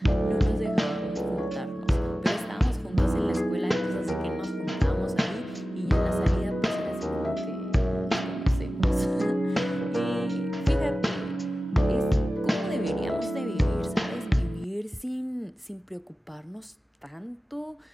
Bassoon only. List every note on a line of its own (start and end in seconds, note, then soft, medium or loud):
0.06 0.56 D2 loud
1.01 1.07 C#2 soft
1.16 1.46 C#2 medium
1.89 2.20 E2 medium
2.98 3.48 E2 loud
3.94 3.99 D#2 soft
4.08 4.39 D#2 medium
4.82 5.12 F#2 medium
5.91 6.41 E2 loud
6.87 6.92 D#2 soft
7.01 7.32 D#2 medium
7.75 8.05 F#2 medium
8.84 9.33 B2 loud
9.80 9.85 A#2 soft
9.94 10.25 A#2 medium
10.67 10.98 C#3 medium
11.76 12.26 D2 loud
12.72 12.78 C#2 soft
12.86 13.17 C#2 medium
13.60 13.91 E2 medium